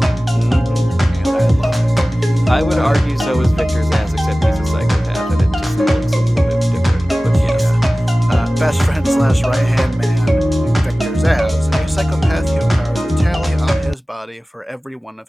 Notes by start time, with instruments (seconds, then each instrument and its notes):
Already playing: fingered electric bass A#1, synth stab A#3 C#4 G#4 C#5, ambient pad C#4 F4 G#4 C6, string machine C6
0.03 synth pluck D#5, kick, clap, closed hi-hat, shaker
0.17 fingered electric bass A#1, closed hi-hat
0.27 synth pluck F5, open hi-hat, shaker
0.41 closed hi-hat, shaker
0.51 fingered electric bass A#1, synth stab A#3 C#4 G#4 C5, ambient pad A#4, synth pluck F5, kick, closed hi-hat, shaker
0.66 closed hi-hat
0.76 open hi-hat, shaker
0.90 fingered electric bass F1, shaker
1.00 kick, clap, closed hi-hat, shaker
1.15 closed hi-hat
1.24 synth stab A#3 C#4 G#4 C#5, open hi-hat, shaker
1.39 fingered electric bass A#1, shaker
1.49 kick, closed hi-hat, shaker
1.63 synth pluck D#5, closed hi-hat
1.73 fingered electric bass A#1, clap, open hi-hat, shaker
1.88 shaker
1.98 synth pluck C5, kick, clap, closed hi-hat, shaker
2.12 fingered electric bass A#1, closed hi-hat
2.22 synth pluck G#4, open hi-hat, shaker
2.36 closed hi-hat, shaker
2.46 synth stab G#3 D#4 F4 C#5, ambient pad G#4, synth pluck D#5, kick, closed hi-hat, shaker
2.61 closed hi-hat
2.71 open hi-hat, shaker
2.85 fingered electric bass A#1, shaker
2.95 kick, clap, closed hi-hat, shaker
3.10 closed hi-hat
3.19 synth stab G#3 D#4 F4 D#5, synth pluck F5, open hi-hat, shaker
3.34 fingered electric bass D#2, shaker
3.44 kick, closed hi-hat, shaker
3.58 synth pluck D#5, closed hi-hat
3.69 fingered electric bass D#2, open hi-hat, shaker
3.82 shaker
3.93 synth pluck F5, kick, clap, closed hi-hat, shaker
4.07 fingered electric bass D#2, closed hi-hat
4.17 synth pluck G5, open hi-hat, shaker
4.31 closed hi-hat, shaker
4.41 fingered electric bass D#2, synth stab G#3 D#4 F4 C#5, synth pluck G5, kick, closed hi-hat, shaker
4.56 closed hi-hat
4.66 open hi-hat, shaker
4.80 fingered electric bass A#1, shaker
4.91 kick, clap, closed hi-hat, shaker
5.05 closed hi-hat
5.14 synth stab G#3 D#4 F4 D#5, open hi-hat, shaker
5.29 fingered electric bass D#2, shaker
5.39 kick, closed hi-hat, shaker
5.54 synth pluck F5, closed hi-hat
5.63 fingered electric bass A#1, clap, open hi-hat, shaker
5.77 synth stab G#3 D#4 F4 C#5, shaker
5.88 synth pluck C#5, kick, clap, closed hi-hat, shaker
6.02 fingered electric bass A#1, closed hi-hat
6.12 synth pluck C5, open hi-hat, shaker
6.26 closed hi-hat, shaker
6.36 synth stab A#3 C#4 G#4 C#5, ambient pad C#4 F4 C6, synth pluck C#5, kick, closed hi-hat, shaker
6.51 closed hi-hat
6.62 open hi-hat, shaker
6.75 fingered electric bass F1, shaker
6.86 kick, clap, closed hi-hat, shaker
7.00 closed hi-hat
7.09 synth stab A#3 C#4 G#4 C#5, synth pluck D#5, open hi-hat, shaker
7.24 fingered electric bass A#1, shaker
7.35 kick, closed hi-hat, shaker
7.49 synth pluck C#5, closed hi-hat
7.59 fingered electric bass A#1, open hi-hat, shaker
7.72 shaker
7.83 synth pluck D#5, kick, clap, closed hi-hat, shaker
7.98 fingered electric bass A#1, closed hi-hat
8.07 synth pluck F5, open hi-hat, shaker
8.22 closed hi-hat, shaker
8.31 fingered electric bass A#1, synth stab A#3 C#4 G#4 C5, synth pluck F5, kick, closed hi-hat, shaker
8.46 closed hi-hat
8.56 open hi-hat, shaker
8.70 fingered electric bass F1, shaker
8.81 kick, clap, closed hi-hat, shaker
8.95 closed hi-hat
9.04 synth stab A#3 C#4 G#4 C#5, open hi-hat, shaker
9.19 fingered electric bass A#1, shaker
9.30 kick, closed hi-hat, shaker
9.44 synth pluck D#5, closed hi-hat
9.54 fingered electric bass A#1, clap, open hi-hat, shaker
9.68 shaker
9.78 synth pluck C5, kick, clap, closed hi-hat, shaker
9.93 fingered electric bass A#1, closed hi-hat
10.03 synth pluck G#4, open hi-hat, shaker
10.17 closed hi-hat, shaker
10.26 fingered electric bass D#2, synth stab G#3 D#4 F4 C#5, ambient pad C#4 A#4, synth pluck C#5, kick, closed hi-hat, shaker
10.41 closed hi-hat
10.52 open hi-hat, shaker
10.66 fingered electric bass A#1, shaker
10.76 kick, clap, closed hi-hat, shaker
10.90 closed hi-hat
10.99 synth stab G#3 D#4 F4 D#5, synth pluck D#5, open hi-hat, shaker
11.15 fingered electric bass D#2, shaker
11.25 kick, closed hi-hat, shaker
11.39 synth pluck C#5, closed hi-hat
11.49 fingered electric bass D#2, open hi-hat, shaker
11.64 shaker
11.73 synth pluck D#5, kick, clap, closed hi-hat, shaker
11.88 fingered electric bass D#2, closed hi-hat
11.98 synth pluck F5, open hi-hat, shaker
12.12 closed hi-hat, shaker
12.21 fingered electric bass D#2, synth stab G#3 D#4 F4 C#5, synth pluck F5, kick, closed hi-hat, shaker
12.36 closed hi-hat
12.47 open hi-hat, shaker
12.61 fingered electric bass A#1, closed hi-hat, shaker
12.71 kick, clap, closed hi-hat, shaker
12.85 closed hi-hat
12.95 synth stab G#3 D#4 F4 D#5, open hi-hat, shaker
13.08 fingered electric bass D#2, closed hi-hat, shaker
13.20 kick, closed hi-hat, shaker
13.34 synth pluck F5, closed hi-hat
13.44 fingered electric bass D#2, clap, open hi-hat, shaker
13.58 closed hi-hat, shaker
13.69 synth pluck C#5, kick, clap, closed hi-hat, shaker
13.83 fingered electric bass D#2, closed hi-hat